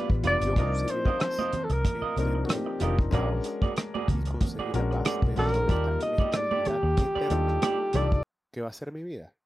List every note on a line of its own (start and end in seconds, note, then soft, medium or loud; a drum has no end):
0.00 0.23 G3 medium
0.00 0.24 B3 medium
0.00 0.25 D4 medium
0.00 0.25 F4 medium
0.00 0.25 B4 medium
0.10 0.22 A1 medium
0.10 muted clean electric guitar stroke soft
0.10 kick medium
0.23 0.38 F1 medium
0.23 0.53 G3 medium
0.23 0.53 B3 medium
0.23 0.53 D4 medium
0.23 0.36 F4 soft
0.23 0.53 F4 soft
0.23 0.36 B4 soft
0.23 0.54 B4 medium
0.23 0.37 D5 soft
0.23 0.92 D5 medium
0.23 closed hi-hat medium
0.23 muted conga soft
0.23 low conga medium
0.41 0.58 G1 medium
0.41 muted clean electric guitar stroke soft
0.41 closed hi-hat medium
0.56 0.83 C2 medium
0.56 1.71 F3 medium
0.56 1.72 C4 medium
0.56 1.72 D4 medium
0.56 1.72 D#4 soft
0.56 0.71 F4 medium
0.56 0.72 A#4 medium
0.56 1.73 A#4 medium
0.56 0.72 D#5 medium
0.56 kick medium
0.56 closed hi-hat medium
0.56 muted conga soft
0.75 muted clean electric guitar stroke soft
0.88 1.65 C5 medium
0.88 muted clean electric guitar stroke soft
0.88 closed hi-hat medium
0.88 muted conga soft
1.06 1.17 F4 soft
1.06 1.16 A#4 soft
1.06 1.16 D#5 soft
1.06 kick medium
1.06 high conga medium
1.20 muted clean electric guitar stroke soft
1.20 cross-stick loud
1.20 closed hi-hat medium
1.20 muted conga soft
1.39 1.52 F4 soft
1.39 1.52 A#4 medium
1.39 1.51 D#5 medium
1.39 high conga medium
1.53 muted fingered electric bass stroke soft
1.53 muted clean electric guitar stroke soft
1.53 closed hi-hat soft
1.53 muted conga soft
1.53 low conga medium
1.64 1.73 A4 medium
1.70 1.82 C2 medium
1.70 2.18 A#4 medium
1.70 muted clean electric guitar stroke soft
1.70 closed hi-hat soft
1.85 muted clean electric guitar stroke soft
1.85 kick medium
1.85 closed hi-hat medium
1.85 high conga medium
1.85 low conga medium
2.02 2.16 F4 medium
2.02 2.15 A#4 medium
2.02 2.15 D#5 medium
2.02 muted fingered electric bass stroke soft
2.16 2.43 C2 medium
2.16 2.74 F3 medium
2.16 2.75 C4 medium
2.16 2.75 D4 medium
2.16 2.75 D#4 medium
2.16 2.75 A#4 medium
2.16 2.46 A#4 medium
2.16 muted clean electric guitar stroke soft
2.16 closed hi-hat medium
2.16 muted conga soft
2.16 high conga soft
2.35 muted clean electric guitar stroke soft
2.44 2.53 F#4 soft
2.49 2.99 G4 medium
2.49 cross-stick medium
2.49 closed hi-hat medium
2.49 high conga medium
2.66 muted clean electric guitar stroke soft
2.80 3.07 F1 medium
2.80 3.09 F3 medium
2.80 3.10 C4 soft
2.80 3.10 D4 soft
2.80 3.10 D#4 medium
2.80 2.96 F4 medium
2.80 2.96 A#4 medium
2.80 3.11 A#4 medium
2.80 2.97 D#5 medium
2.80 cross-stick soft
2.80 closed hi-hat medium
2.80 muted conga soft
2.80 low conga medium
2.99 kick medium
3.11 3.39 A#1 medium
3.11 4.27 G#3 medium
3.11 4.27 C#4 medium
3.11 4.27 D4 medium
3.11 4.28 F#4 medium
3.11 3.28 F#4 medium
3.11 3.28 G#4 medium
3.11 4.28 A#4 medium
3.11 3.29 D5 medium
3.11 kick medium
3.11 closed hi-hat medium
3.11 muted conga soft
3.31 muted clean electric guitar stroke soft
3.44 muted clean electric guitar stroke soft
3.44 closed hi-hat medium
3.62 3.73 F#4 soft
3.62 3.73 G#4 soft
3.62 3.72 D5 medium
3.62 kick medium
3.62 high conga medium
3.77 muted clean electric guitar stroke soft
3.77 cross-stick loud
3.77 closed hi-hat medium
3.77 muted conga soft
3.94 4.08 F#4 soft
3.94 4.08 G#4 medium
3.94 4.07 D5 medium
3.94 high conga medium
4.08 4.35 C#2 medium
4.08 muted clean electric guitar stroke soft
4.08 kick medium
4.08 closed hi-hat soft
4.08 muted conga soft
4.08 low conga medium
4.25 muted clean electric guitar stroke soft
4.25 closed hi-hat medium
4.41 muted clean electric guitar stroke soft
4.41 kick medium
4.41 closed hi-hat medium
4.41 muted conga soft
4.41 high conga medium
4.41 low conga medium
4.58 4.72 F#4 medium
4.58 4.72 G#4 medium
4.58 4.71 D5 medium
4.58 muted fingered electric bass stroke soft
4.73 5.00 A#1 medium
4.73 5.31 G#3 medium
4.73 5.31 C#4 medium
4.73 5.31 D4 medium
4.73 5.31 F#4 medium
4.73 5.32 A#4 medium
4.73 muted clean electric guitar stroke soft
4.73 closed hi-hat medium
4.73 high conga soft
4.91 muted clean electric guitar stroke soft
4.91 cross-stick soft
5.05 5.20 F#4 medium
5.05 5.21 G#4 medium
5.05 5.21 D5 medium
5.05 cross-stick loud
5.05 closed hi-hat medium
5.05 muted conga soft
5.05 high conga medium
5.22 5.35 B1 medium
5.22 muted clean electric guitar stroke soft
5.22 kick medium
5.36 5.64 A#1 medium
5.36 5.65 G#3 medium
5.36 5.66 C#4 medium
5.36 5.66 D4 soft
5.36 5.49 F#4 medium
5.36 5.66 F#4 soft
5.36 5.49 G#4 soft
5.36 5.67 A#4 medium
5.36 5.98 A#4 loud
5.36 5.50 D5 medium
5.36 open hi-hat soft
5.36 muted conga soft
5.36 low conga medium
5.54 muted clean electric guitar stroke soft
5.54 closed hi-hat medium
5.68 5.96 D#2 loud
5.68 6.83 G3 medium
5.68 6.83 A#3 medium
5.68 6.84 D#4 medium
5.68 6.84 F4 medium
5.68 5.84 G4 medium
5.68 5.85 A4 medium
5.68 5.85 D5 medium
5.68 6.84 A5 medium
5.68 kick medium
5.68 closed hi-hat medium
5.68 muted conga soft
6.00 6.37 D#5 medium
6.00 muted clean electric guitar stroke soft
6.00 closed hi-hat medium
6.18 6.30 G4 soft
6.18 6.29 A4 soft
6.18 6.29 D5 soft
6.18 kick medium
6.18 high conga medium
6.32 6.69 D5 loud
6.32 muted clean electric guitar stroke soft
6.32 cross-stick loud
6.32 closed hi-hat medium
6.32 muted conga soft
6.51 6.64 G4 medium
6.51 6.64 A4 soft
6.51 6.64 D5 medium
6.51 high conga medium
6.65 7.98 G4 medium
6.65 muted clean electric guitar stroke soft
6.65 muted fingered electric bass stroke soft
6.65 closed hi-hat medium
6.65 low conga medium
6.83 6.95 D#2 medium
6.83 muted clean electric guitar stroke soft
6.97 muted clean electric guitar stroke soft
6.97 kick medium
6.97 closed hi-hat medium
6.97 high conga medium
6.97 low conga medium
7.15 7.29 G4 medium
7.15 7.28 A4 medium
7.15 7.28 D5 medium
7.15 muted fingered electric bass stroke soft
7.28 7.56 D#2 medium
7.28 7.87 G3 medium
7.28 7.87 D4 medium
7.28 7.88 D#4 medium
7.28 7.88 F4 medium
7.28 7.88 A4 medium
7.28 muted clean electric guitar stroke soft
7.28 closed hi-hat medium
7.28 high conga soft
7.47 muted clean electric guitar stroke soft
7.47 cross-stick soft
7.62 7.77 G4 medium
7.62 7.78 A4 medium
7.62 7.78 D5 medium
7.62 cross-stick medium
7.62 closed hi-hat medium
7.62 muted conga soft
7.62 high conga medium
7.80 muted clean electric guitar stroke soft
7.93 8.20 C2 medium
7.93 8.23 G3 medium
7.93 8.23 D4 soft
7.93 8.23 D#4 soft
7.93 8.23 F4 soft
7.93 8.06 G4 soft
7.93 8.06 A4 soft
7.93 8.23 A4 medium
7.93 8.23 D5 medium
7.93 8.07 D5 medium
7.93 closed hi-hat medium
7.93 muted conga soft
7.93 low conga medium
8.12 muted clean electric guitar stroke soft
8.12 kick medium